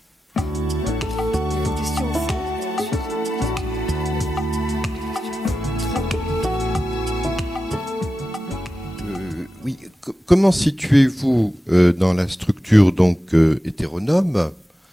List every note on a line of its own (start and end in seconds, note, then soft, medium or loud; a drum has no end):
0.36 0.79 D2 medium
0.36 0.81 A3 medium
0.36 10.55 A3 medium
0.36 0.82 C#4 medium
0.36 0.82 D4 medium
0.36 0.82 E4 medium
0.36 0.83 F#4 medium
0.36 5.44 F#5 medium
0.36 5.44 A5 medium
0.36 2.90 C#6 medium
0.36 kick loud
0.36 open hi-hat medium
0.36 cabasa soft
0.36 low woodblock medium
0.55 open hi-hat soft
0.55 cabasa soft
0.70 cabasa medium
0.83 1.26 A1 medium
0.83 2.87 A3 medium
0.83 2.89 D4 medium
0.83 2.88 C#5 medium
0.83 open hi-hat soft
0.87 2.90 E4 medium
0.87 2.90 A4 medium
0.87 cabasa soft
1.01 1.34 A4 loud
1.01 finger snap medium
1.01 kick loud
1.01 open hi-hat medium
1.01 cabasa soft
1.19 cabasa soft
1.19 low woodblock medium
1.33 2.54 D2 medium
1.33 1.66 F#4 medium
1.33 cabasa medium
1.50 open hi-hat soft
1.50 cabasa soft
1.65 2.15 D4 medium
1.65 kick loud
1.65 open hi-hat medium
1.65 cabasa soft
1.82 cabasa soft
1.97 cabasa medium
1.97 low woodblock medium
2.14 2.30 E4 medium
2.14 open hi-hat soft
2.14 cabasa soft
2.29 2.79 F#4 loud
2.29 finger snap medium
2.29 kick loud
2.29 open hi-hat medium
2.29 cabasa soft
2.46 cabasa soft
2.62 cabasa medium
2.78 2.84 G#4 medium
2.78 open hi-hat soft
2.78 cabasa soft
2.78 low woodblock medium
2.92 3.37 A3 medium
2.92 3.37 C#4 medium
2.92 3.37 D4 medium
2.92 3.38 E4 medium
2.92 4.81 A4 medium
2.92 3.38 A4 medium
2.92 5.45 B5 medium
2.92 kick loud
2.92 open hi-hat medium
2.92 cabasa soft
3.10 open hi-hat soft
3.10 cabasa soft
3.25 cabasa medium
3.39 3.82 A1 medium
3.39 5.43 A3 medium
3.39 5.44 C#4 medium
3.39 5.45 D4 medium
3.39 open hi-hat soft
3.39 cabasa soft
3.44 5.45 E4 medium
3.44 5.46 F#4 medium
3.57 finger snap loud
3.57 kick loud
3.57 open hi-hat soft
3.57 cabasa soft
3.57 low woodblock medium
3.74 cabasa soft
3.88 5.09 D2 medium
3.88 cabasa medium
4.05 open hi-hat soft
4.05 cabasa soft
4.20 kick loud
4.20 open hi-hat medium
4.20 cabasa soft
4.37 cabasa soft
4.37 low woodblock medium
4.53 cabasa medium
4.69 open hi-hat soft
4.69 cabasa soft
4.84 finger snap medium
4.84 kick loud
4.84 open hi-hat medium
4.84 cabasa soft
5.01 cabasa soft
5.16 cabasa medium
5.16 low woodblock medium
5.33 open hi-hat soft
5.33 cabasa soft
5.45 5.89 A1 medium
5.45 5.91 A3 medium
5.45 5.91 B3 medium
5.45 5.92 C#4 medium
5.45 5.92 E4 medium
5.45 5.93 G#4 loud
5.45 8.00 G#5 medium
5.45 10.54 C#6 medium
5.45 8.01 E6 medium
5.45 kick loud
5.45 open hi-hat soft
5.45 cabasa soft
5.64 open hi-hat soft
5.64 high conga medium
5.64 cabasa soft
5.79 cabasa medium
5.92 6.37 E1 medium
5.92 7.97 A3 medium
5.92 7.98 B3 medium
5.92 7.99 C#4 medium
5.92 open hi-hat soft
5.92 cabasa soft
5.92 low woodblock medium
5.97 8.00 E4 medium
5.97 8.00 A4 medium
6.11 6.44 A4 loud
6.11 finger snap loud
6.11 kick loud
6.11 open hi-hat medium
6.11 cabasa soft
6.28 high conga medium
6.28 cabasa soft
6.43 7.64 A1 medium
6.43 7.27 F#4 loud
6.43 cabasa medium
6.60 open hi-hat soft
6.60 cabasa soft
6.75 kick loud
6.75 open hi-hat medium
6.75 high conga loud
6.75 cabasa soft
6.75 low woodblock medium
6.92 cabasa soft
7.07 cabasa medium
7.23 7.73 E4 medium
7.23 open hi-hat soft
7.23 high conga medium
7.23 cabasa soft
7.39 finger snap loud
7.39 kick loud
7.39 open hi-hat soft
7.39 cabasa soft
7.55 cabasa soft
7.55 low woodblock medium
7.71 9.92 A4 loud
7.71 high conga medium
7.71 low conga medium
7.71 cabasa medium
7.87 open hi-hat soft
7.87 cabasa soft
8.01 8.46 F#3 medium
8.01 8.47 A3 medium
8.01 8.47 C#4 medium
8.01 8.48 E4 medium
8.01 8.48 A4 medium
8.01 10.55 F#5 medium
8.01 10.55 E6 medium
8.01 kick loud
8.01 open hi-hat medium
8.01 cabasa soft
8.19 open hi-hat soft
8.19 high conga medium
8.19 cabasa soft
8.34 cabasa medium
8.34 low woodblock medium
8.47 8.92 F#1 medium
8.47 9.57 F#3 medium
8.47 9.58 A3 medium
8.47 9.59 C#4 medium
8.47 open hi-hat soft
8.47 cabasa soft
8.52 9.60 E4 medium
8.52 9.60 G#5 loud
8.66 finger snap medium
8.66 kick loud
8.66 open hi-hat medium
8.66 cabasa soft
8.83 high conga medium
8.83 cabasa soft
8.98 10.20 F#1 medium
8.98 cabasa medium
9.15 open hi-hat soft
9.15 cabasa soft
9.15 low woodblock medium
9.30 kick loud
9.30 open hi-hat medium
9.30 high conga medium
9.30 cabasa soft
9.47 cabasa soft
9.60 9.73 F#3 medium
9.60 9.74 A3 medium
9.60 9.75 C#4 medium
9.60 9.75 E4 medium
9.60 9.75 G#4 medium
9.60 cabasa medium
9.75 10.52 F#3 medium
9.75 10.53 A3 medium
9.75 10.54 C#4 medium
9.79 10.55 E4 medium
9.79 10.56 A4 medium
9.79 open hi-hat soft
9.79 high conga medium
9.79 cabasa soft
9.94 finger snap medium
9.94 kick loud
9.94 open hi-hat soft
9.94 cabasa soft
9.94 low woodblock medium
10.11 cabasa soft
10.26 high conga medium
10.26 low conga medium
10.26 cabasa medium
10.42 open hi-hat soft
10.42 cabasa soft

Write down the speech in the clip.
Il y a une question au fond et ensuite une question devant. Deux questions, trois même. Euh, oui, comment situez-vous euh, dans la structure donc euh, hétéronome